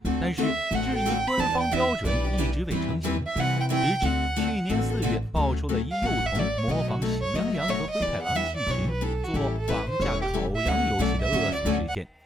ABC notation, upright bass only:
X:1
M:4/4
L:1/8
Q:"Swing" 1/4=181
K:Dmix
V:1 name="Upright bass" clef=bass
D,,4 A,,,4 | E,,4 B,,,4 | E,,4 C,4 | D,,4 A,,,4 |
[K:D] D,,4 A,,,4 | B,,,4 F,,,4 | E,,4 B,,,4 | A,,,4 E,,,4 |
D,,2 B,,,2 C,,2 D,,2 |]